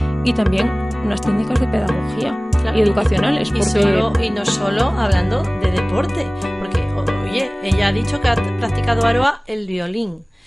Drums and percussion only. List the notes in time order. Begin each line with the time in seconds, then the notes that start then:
0.26 closed hi-hat
0.46 kick, cross-stick
0.58 cross-stick, closed hi-hat
0.91 closed hi-hat
1.23 closed hi-hat
1.55 kick, cross-stick, closed hi-hat
1.88 cross-stick, closed hi-hat
2.21 closed hi-hat
2.53 kick, closed hi-hat
2.86 closed hi-hat
3.05 kick, cross-stick
3.17 cross-stick, closed hi-hat
3.50 closed hi-hat
3.82 closed hi-hat
4.14 kick, cross-stick, closed hi-hat
4.47 cross-stick, closed hi-hat
4.79 cross-stick, closed hi-hat
5.12 kick, closed hi-hat
5.44 closed hi-hat
5.64 kick, cross-stick
5.77 cross-stick, closed hi-hat
6.09 closed hi-hat
6.42 closed hi-hat
6.74 kick, cross-stick, closed hi-hat
7.07 cross-stick, closed hi-hat
7.40 closed hi-hat
7.71 kick, closed hi-hat
8.05 closed hi-hat
8.23 kick, cross-stick
8.36 cross-stick, closed hi-hat
8.69 closed hi-hat
9.01 closed hi-hat